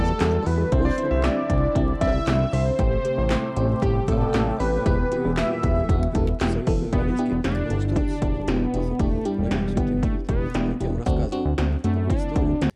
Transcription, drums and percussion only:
0.20 snare, clap, closed hi-hat
0.46 open hi-hat
0.72 kick, closed hi-hat
0.98 closed hi-hat
1.24 snare, clap, closed hi-hat
1.50 kick, closed hi-hat
1.75 kick, closed hi-hat
2.01 kick, closed hi-hat
2.27 snare, clap, closed hi-hat
2.53 open hi-hat
2.79 kick, closed hi-hat
3.05 closed hi-hat
3.30 snare, clap, closed hi-hat
3.56 closed hi-hat
3.82 kick, closed hi-hat
4.08 kick, closed hi-hat
4.34 snare, clap, closed hi-hat
4.60 open hi-hat
4.86 kick, closed hi-hat
5.12 closed hi-hat
5.37 snare, clap, closed hi-hat
5.63 kick, closed hi-hat
5.89 kick, closed hi-hat
6.15 kick, closed hi-hat
6.41 snare, clap, closed hi-hat
6.67 kick, open hi-hat
6.93 kick, closed hi-hat
7.18 closed hi-hat
7.44 snare, closed hi-hat
7.70 closed hi-hat
7.96 kick, closed hi-hat
8.22 kick, closed hi-hat
8.48 snare, closed hi-hat
8.74 closed hi-hat
8.99 kick, closed hi-hat
9.25 closed hi-hat
9.51 snare, closed hi-hat
9.77 kick, closed hi-hat
10.03 kick, closed hi-hat
10.29 kick, closed hi-hat
10.54 snare, closed hi-hat
10.81 closed hi-hat
11.06 kick, closed hi-hat
11.32 closed hi-hat
11.58 snare, closed hi-hat
11.84 closed hi-hat
12.10 kick, closed hi-hat
12.36 kick, closed hi-hat
12.61 snare, closed hi-hat

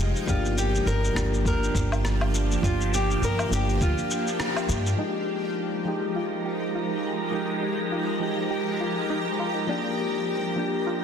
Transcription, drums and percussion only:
0.16 shaker
0.28 kick, shaker
0.45 shaker
0.58 shaker
0.75 shaker
0.87 shaker
1.04 shaker
1.16 kick, cross-stick, shaker
1.34 shaker
1.45 kick, shaker
1.63 shaker
1.75 kick, shaker
1.92 low woodblock, shaker
2.05 cross-stick, shaker
2.21 low woodblock
2.35 shaker
2.52 shaker
2.63 kick, shaker
2.81 shaker
2.94 shaker
3.11 shaker
3.23 shaker
3.39 low woodblock, shaker
3.52 shaker
3.69 shaker
3.81 kick, shaker
3.98 shaker
4.11 shaker
4.27 shaker
4.40 cross-stick, shaker
4.56 low woodblock, shaker
4.69 shaker
4.86 shaker

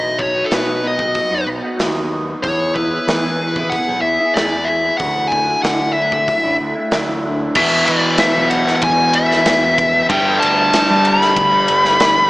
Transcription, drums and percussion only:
0.19 kick
0.51 snare, open hi-hat
0.99 kick
1.15 kick, open hi-hat
1.79 snare, open hi-hat
2.44 kick, open hi-hat
2.76 kick
3.08 snare, open hi-hat
3.56 kick
3.72 kick, open hi-hat
4.36 snare, open hi-hat
4.99 kick, open hi-hat
5.32 kick
5.64 snare, open hi-hat
6.12 kick
6.28 kick, open hi-hat
6.91 snare, open hi-hat
7.55 kick, crash
7.87 ride
8.18 snare, ride
8.51 ride
8.67 snare
8.82 kick, ride
9.13 ride
9.31 snare
9.46 snare, ride
9.78 kick, ride
10.10 kick, ride
10.42 ride
10.73 snare, ride
11.05 ride
11.21 snare
11.36 kick, ride
11.68 ride
11.85 snare
12.00 snare, ride

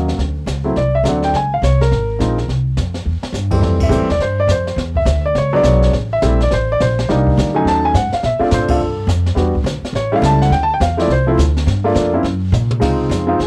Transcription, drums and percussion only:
0.08 snare
0.19 brush sweep, snare
0.47 snare, hi-hat pedal
0.76 brush sweep, snare
1.05 snare, hi-hat pedal
1.23 snare
1.34 brush sweep, snare
1.63 snare, hi-hat pedal
1.81 snare
1.92 brush sweep, snare
2.20 snare, hi-hat pedal
2.38 snare
2.49 brush sweep, snare
2.77 snare, hi-hat pedal
2.94 snare
3.23 snare
3.34 snare, hi-hat pedal
3.51 kick, crash
3.62 brush sweep, snare
3.80 kick, crash
3.91 hi-hat pedal
4.10 snare
4.20 brush sweep, snare
4.48 snare, hi-hat pedal
4.67 snare
4.78 brush sweep, snare
4.95 kick
5.06 snare, hi-hat pedal
5.35 brush sweep, snare
5.64 snare, hi-hat pedal
5.83 snare
5.93 brush sweep, snare
6.22 snare, hi-hat pedal
6.41 snare
6.51 brush sweep, snare
6.80 snare, hi-hat pedal
6.99 snare
7.09 brush sweep, snare
7.27 kick
7.39 snare, hi-hat pedal
7.67 brush sweep, snare
7.95 snare, hi-hat pedal
8.12 snare
8.23 brush sweep, snare
8.51 snare, hi-hat pedal
8.68 kick, crash
8.80 brush sweep
9.09 snare, hi-hat pedal
9.26 snare
9.37 brush sweep, snare
9.55 kick
9.66 snare, hi-hat pedal
9.85 snare
9.95 brush sweep, snare
10.23 snare, hi-hat pedal
10.42 snare
10.52 brush sweep, snare
10.81 snare, hi-hat pedal
10.99 snare
11.10 brush sweep, snare
11.39 snare, hi-hat pedal
11.57 snare
11.67 brush sweep, snare
11.95 snare, hi-hat pedal
12.24 brush sweep, snare
12.54 hi-hat pedal, mid tom
12.71 mid tom
12.81 brush sweep, kick, snare, crash
13.11 snare, hi-hat pedal
13.40 brush sweep, snare

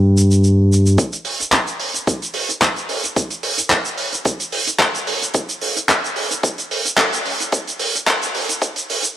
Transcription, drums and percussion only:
0.18 shaker
0.31 shaker
0.44 shaker
0.73 shaker
0.86 shaker
0.98 kick, closed hi-hat, shaker
1.13 closed hi-hat, shaker
1.25 open hi-hat
1.40 closed hi-hat, shaker
1.52 kick, clap, closed hi-hat, shaker
1.67 closed hi-hat, shaker
1.80 open hi-hat
1.94 closed hi-hat, shaker
2.07 kick, closed hi-hat, shaker
2.22 closed hi-hat, shaker
2.34 open hi-hat
2.49 closed hi-hat, shaker
2.61 kick, clap, closed hi-hat, shaker
2.76 closed hi-hat, shaker
2.89 open hi-hat
3.04 closed hi-hat, shaker
3.16 kick, closed hi-hat, shaker
3.30 closed hi-hat, shaker
3.43 open hi-hat
3.58 closed hi-hat, shaker
3.70 kick, clap, closed hi-hat, shaker
3.85 closed hi-hat, shaker
3.98 open hi-hat
4.13 closed hi-hat, shaker
4.25 kick, closed hi-hat, shaker
4.40 closed hi-hat, shaker
4.52 open hi-hat
4.67 closed hi-hat, shaker
4.79 kick, clap, closed hi-hat, shaker
4.95 closed hi-hat, shaker
5.07 open hi-hat
5.22 closed hi-hat, shaker
5.34 kick, closed hi-hat, shaker
5.49 closed hi-hat, shaker
5.61 open hi-hat
5.77 closed hi-hat, shaker
5.89 kick, clap, closed hi-hat, shaker
6.04 closed hi-hat, shaker
6.16 open hi-hat
6.31 closed hi-hat, shaker
6.43 kick, closed hi-hat, shaker
6.58 closed hi-hat, shaker
6.71 open hi-hat
6.85 closed hi-hat, shaker
6.97 kick, clap, closed hi-hat, shaker
7.13 closed hi-hat, shaker
7.25 open hi-hat
7.40 closed hi-hat, shaker
7.52 kick, closed hi-hat, shaker
7.67 closed hi-hat, shaker
7.79 open hi-hat
7.95 closed hi-hat, shaker
8.07 kick, clap, closed hi-hat, shaker
8.22 closed hi-hat, shaker
8.35 open hi-hat
8.49 closed hi-hat, shaker
8.62 kick, closed hi-hat, shaker
8.76 closed hi-hat, shaker
8.90 open hi-hat
9.03 closed hi-hat, shaker

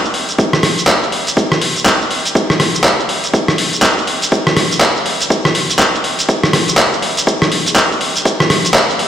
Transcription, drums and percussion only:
0.05 shaker
0.14 open hi-hat
0.29 closed hi-hat, shaker
0.39 kick, closed hi-hat, shaker
0.53 cross-stick, shaker
0.63 cross-stick, open hi-hat
0.78 closed hi-hat, shaker
0.87 kick, clap, closed hi-hat, shaker
1.03 shaker
1.12 open hi-hat
1.27 closed hi-hat, shaker
1.37 kick, closed hi-hat, shaker
1.52 cross-stick, shaker
1.61 open hi-hat
1.76 closed hi-hat, shaker
1.86 kick, clap, closed hi-hat, shaker
2.01 shaker
2.11 open hi-hat
2.25 closed hi-hat, shaker
2.35 kick, closed hi-hat, shaker
2.50 cross-stick, shaker
2.60 cross-stick, open hi-hat
2.75 closed hi-hat, shaker
2.84 kick, clap, closed hi-hat, shaker
3.00 shaker
3.09 open hi-hat
3.24 closed hi-hat, shaker
3.34 kick, closed hi-hat, shaker
3.48 cross-stick, shaker
3.58 open hi-hat
3.73 closed hi-hat, shaker
3.82 kick, clap, closed hi-hat, shaker
3.98 shaker
4.07 open hi-hat
4.22 closed hi-hat, shaker
4.32 kick, closed hi-hat, shaker
4.47 cross-stick, shaker
4.57 cross-stick, open hi-hat
4.71 closed hi-hat, shaker
4.81 kick, clap, closed hi-hat, shaker
4.96 shaker
5.06 open hi-hat
5.21 closed hi-hat, shaker
5.30 kick, closed hi-hat, shaker
5.45 cross-stick, shaker
5.55 open hi-hat
5.70 closed hi-hat, shaker
5.79 kick, clap, closed hi-hat, shaker
5.95 shaker
6.04 open hi-hat
6.19 closed hi-hat, shaker
6.29 kick, closed hi-hat, shaker
6.43 cross-stick, shaker
6.53 cross-stick, open hi-hat
6.68 closed hi-hat, shaker
6.77 kick, clap, closed hi-hat, shaker
6.93 shaker
7.02 open hi-hat
7.17 closed hi-hat, shaker
7.27 kick, closed hi-hat, shaker
7.42 cross-stick, shaker
7.52 open hi-hat
7.66 closed hi-hat, shaker
7.76 kick, clap, closed hi-hat, shaker
7.92 shaker
8.01 open hi-hat
8.16 closed hi-hat, shaker
8.25 kick, closed hi-hat, shaker
8.40 cross-stick, shaker
8.50 cross-stick, open hi-hat
8.65 closed hi-hat, shaker
8.74 kick, clap, closed hi-hat, shaker
8.90 shaker
8.99 open hi-hat

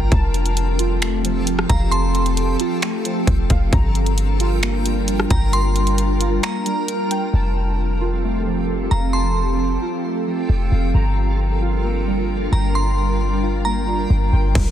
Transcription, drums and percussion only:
0.12 kick, closed hi-hat
0.34 closed hi-hat
0.46 closed hi-hat
0.57 closed hi-hat
0.79 closed hi-hat
1.02 finger snap, closed hi-hat
1.25 closed hi-hat
1.47 closed hi-hat
1.59 cross-stick
1.70 kick, closed hi-hat
1.92 closed hi-hat
2.15 closed hi-hat
2.26 closed hi-hat
2.37 closed hi-hat
2.60 closed hi-hat
2.82 finger snap, closed hi-hat
3.05 closed hi-hat
3.27 kick, closed hi-hat
3.50 kick, closed hi-hat
3.73 kick, closed hi-hat
3.95 closed hi-hat
4.06 closed hi-hat
4.18 closed hi-hat
4.40 closed hi-hat
4.63 finger snap, closed hi-hat
4.86 closed hi-hat
5.08 closed hi-hat
5.20 cross-stick
5.30 kick, closed hi-hat
5.53 closed hi-hat
5.76 closed hi-hat
5.87 closed hi-hat
5.98 closed hi-hat
6.21 closed hi-hat
6.43 finger snap, closed hi-hat
6.66 closed hi-hat
6.88 closed hi-hat
7.11 closed hi-hat
14.55 kick, closed hi-hat, crash

